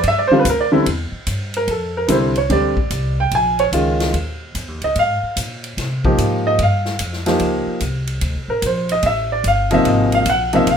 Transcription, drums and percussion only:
0.03 kick, ride
0.45 kick, hi-hat pedal, ride
0.86 kick, ride
1.27 kick, hi-hat pedal, ride
1.54 ride
1.68 kick, ride
2.08 kick, hi-hat pedal, ride
2.35 ride
2.50 kick, ride
2.77 kick
2.90 kick, hi-hat pedal, ride
3.31 kick, ride
3.59 ride
3.73 kick, hi-hat pedal, ride
4.00 snare, ride
4.14 kick, ride
4.55 kick, hi-hat pedal, ride
4.82 ride
4.95 kick, ride
5.37 kick, hi-hat pedal, ride
5.64 ride
5.78 kick, snare, ride
6.05 kick
6.18 kick, hi-hat pedal, ride
6.59 kick, ride
6.85 snare
6.99 kick, hi-hat pedal, ride
7.13 snare
7.26 snare, ride
7.39 kick, ride
7.80 kick, hi-hat pedal, ride
8.07 ride
8.21 kick, ride
8.62 kick, hi-hat pedal, ride
8.89 ride
9.03 kick, ride
9.44 kick, hi-hat pedal, ride
9.71 ride
9.85 kick, ride
10.12 ride
10.26 kick, hi-hat pedal, ride
10.53 ride
10.67 kick, ride

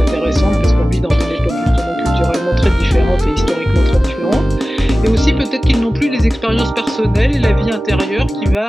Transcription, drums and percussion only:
0.07 snare, closed hi-hat, tambourine
0.35 kick, snare, open hi-hat, tambourine
0.53 closed hi-hat
0.64 kick, closed hi-hat, tambourine
0.92 closed hi-hat, tambourine
1.10 kick, closed hi-hat
1.21 snare, closed hi-hat, tambourine
1.49 open hi-hat
1.66 kick, closed hi-hat
1.78 snare, closed hi-hat, tambourine
2.06 closed hi-hat, tambourine
2.24 closed hi-hat
2.34 snare, closed hi-hat, tambourine
2.63 kick, snare, open hi-hat, tambourine
2.80 closed hi-hat
2.91 kick, closed hi-hat, tambourine
3.19 closed hi-hat, tambourine
3.37 closed hi-hat
3.48 snare, closed hi-hat, tambourine
3.76 kick, open hi-hat
3.93 kick, closed hi-hat
4.04 snare, closed hi-hat
4.33 snare, closed hi-hat
4.50 closed hi-hat
4.61 snare, closed hi-hat
4.78 snare
4.89 snare, open hi-hat
5.06 snare, closed hi-hat
5.17 kick, closed hi-hat
5.45 closed hi-hat
5.63 kick, closed hi-hat
5.74 snare, closed hi-hat
6.02 closed hi-hat
6.19 kick, closed hi-hat
6.31 snare, closed hi-hat
6.59 closed hi-hat
6.77 closed hi-hat
6.87 snare, closed hi-hat
7.15 kick, snare, closed hi-hat
7.33 closed hi-hat
7.44 kick, closed hi-hat
7.72 closed hi-hat
7.89 closed hi-hat
8.00 snare, closed hi-hat
8.29 closed hi-hat
8.46 kick, closed hi-hat

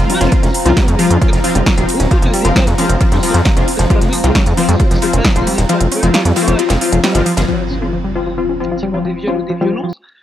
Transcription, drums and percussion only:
0.10 open hi-hat, ride
0.21 snare, closed hi-hat
0.32 kick, closed hi-hat, ride
0.43 snare, closed hi-hat
0.54 open hi-hat, ride
0.66 closed hi-hat
0.77 kick, snare, closed hi-hat, ride
0.88 closed hi-hat, ride
0.99 open hi-hat, ride
1.11 closed hi-hat
1.21 kick, closed hi-hat, ride
1.33 snare, closed hi-hat
1.44 open hi-hat, ride
1.55 closed hi-hat
1.66 kick, snare, closed hi-hat, ride
1.78 closed hi-hat
1.89 open hi-hat, ride
2.00 snare, closed hi-hat
2.11 kick, closed hi-hat, ride
2.22 closed hi-hat, ride
2.33 open hi-hat, ride
2.45 closed hi-hat
2.56 kick, snare, closed hi-hat, ride
2.67 snare, closed hi-hat
2.78 open hi-hat, ride
2.89 closed hi-hat, ride
3.01 kick, closed hi-hat, ride
3.12 snare, closed hi-hat
3.23 open hi-hat, ride
3.34 snare, closed hi-hat
3.45 kick, snare, closed hi-hat, ride
3.56 snare, closed hi-hat
3.68 open hi-hat, ride
3.79 snare, closed hi-hat
3.90 kick, closed hi-hat, ride
4.01 snare, closed hi-hat
4.13 open hi-hat, ride
4.24 closed hi-hat
4.35 kick, snare, closed hi-hat, ride
4.46 closed hi-hat, ride
4.57 open hi-hat, ride
4.69 closed hi-hat
4.80 kick, closed hi-hat, ride
4.91 snare, closed hi-hat
5.02 open hi-hat, ride
5.13 closed hi-hat
5.24 kick, snare, closed hi-hat, ride
5.36 closed hi-hat
5.47 open hi-hat, ride
5.58 snare, closed hi-hat
5.69 closed hi-hat, ride
5.81 closed hi-hat, ride
5.92 open hi-hat, ride
6.03 closed hi-hat
6.14 snare, closed hi-hat, ride
6.25 snare, closed hi-hat
6.36 snare, open hi-hat, ride
6.48 closed hi-hat, ride
6.59 closed hi-hat, ride
6.69 snare, closed hi-hat, ride
6.81 open hi-hat, ride
6.92 closed hi-hat, ride
7.04 snare, closed hi-hat, ride
7.15 snare, closed hi-hat
7.26 open hi-hat, ride
7.37 snare, closed hi-hat, ride

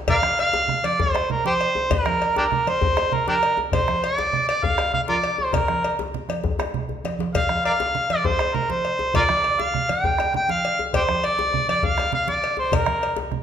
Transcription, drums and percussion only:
0.07 bombo low, cowbell, high conga, low conga, djembe bass
0.23 bombo rim, high conga
0.39 bombo rim, cowbell
0.53 bombo rim, djembe slap, djembe tone
0.68 bombo rim, low conga
0.84 cowbell, high conga
0.99 bombo low, djembe bass
1.15 bombo rim, cowbell, djembe tone
1.30 bombo rim, low conga
1.45 djembe slap, high conga
1.61 cowbell
1.75 djembe tone
1.90 bombo low, cowbell, high conga, djembe bass, low conga
2.06 bombo rim, high conga
2.22 cowbell
2.36 bombo rim, djembe slap, djembe tone
2.52 bombo rim, low conga
2.67 cowbell, high conga
2.81 bombo low, djembe bass
2.97 bombo rim, cowbell, djembe tone
3.12 bombo rim, low conga
3.28 djembe slap, high conga
3.43 cowbell
3.57 djembe tone
3.72 bombo low, cowbell, high conga, djembe bass, low conga
3.88 bombo rim, high conga
4.03 bombo rim, cowbell
4.18 bombo rim, djembe slap, djembe tone
4.33 bombo rim, low conga
4.49 cowbell
4.63 bombo low, djembe bass
4.78 bombo rim, cowbell, djembe tone
4.93 bombo rim, low conga
5.08 djembe slap, high conga
5.24 cowbell
5.38 djembe tone
5.53 bombo low, cowbell, high conga, djembe bass, low conga
5.68 bombo rim, djembe slap, high conga
5.83 bombo rim, cowbell, high conga
5.99 djembe slap, djembe tone, high conga
6.14 djembe slap, low conga
6.29 bombo rim, cowbell, djembe slap, high conga
6.44 bombo low, djembe bass
6.59 bombo rim, cowbell, djembe slap, djembe tone
6.74 high conga, low conga
6.89 low conga, djembe bass
7.04 cowbell, djembe slap, high conga
7.19 djembe slap, high conga
7.35 bombo low, cowbell, high conga, low conga, djembe bass
7.49 bombo rim, high conga
7.64 bombo rim, cowbell
7.80 bombo rim, djembe slap, djembe tone
7.95 bombo rim, low conga
8.10 cowbell, high conga
8.24 bombo low, djembe bass
8.39 bombo rim, cowbell, djembe tone
8.54 bombo rim, low conga
8.70 djembe slap, high conga
8.85 cowbell
8.99 djembe tone
9.14 bombo low, cowbell, high conga, djembe bass, low conga
9.29 bombo rim, high conga
9.44 bombo rim, cowbell
9.59 bombo rim, djembe slap, djembe tone
9.74 bombo rim, low conga
9.89 cowbell, high conga
10.03 bombo low, djembe bass
10.18 bombo rim, cowbell, djembe tone
10.34 bombo rim, low conga
10.49 djembe slap, high conga
10.65 cowbell
10.79 djembe tone
10.93 bombo low, cowbell, high conga, djembe bass, low conga
11.09 bombo rim, high conga
11.24 bombo rim, cowbell
11.38 bombo rim, djembe slap, djembe tone
11.53 bombo rim, low conga
11.69 cowbell, high conga
11.82 bombo low, djembe bass
11.98 bombo rim, cowbell, djembe tone
12.13 bombo rim, low conga
12.27 djembe slap, high conga
12.44 cowbell
12.57 djembe tone
12.72 bombo low, cowbell, djembe bass, low conga
12.86 bombo rim, high conga
13.01 bombo rim, cowbell
13.16 djembe slap, djembe tone
13.31 bombo rim, high conga, low conga

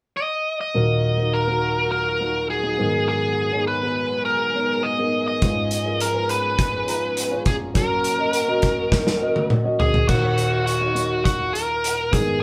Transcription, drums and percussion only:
5.42 kick, closed hi-hat
5.71 closed hi-hat
6.00 closed hi-hat
6.29 closed hi-hat
6.59 kick, closed hi-hat
6.88 closed hi-hat
7.17 closed hi-hat
7.46 kick, closed hi-hat
7.75 kick, closed hi-hat
8.04 closed hi-hat
8.33 closed hi-hat
8.62 kick, closed hi-hat
8.92 kick, snare
9.07 snare
9.36 high tom
9.50 mid tom
9.80 floor tom
9.94 floor tom
10.09 kick, crash
10.38 closed hi-hat
10.67 closed hi-hat
10.96 closed hi-hat
11.25 kick, closed hi-hat
11.55 closed hi-hat
11.84 closed hi-hat
12.13 kick, closed hi-hat

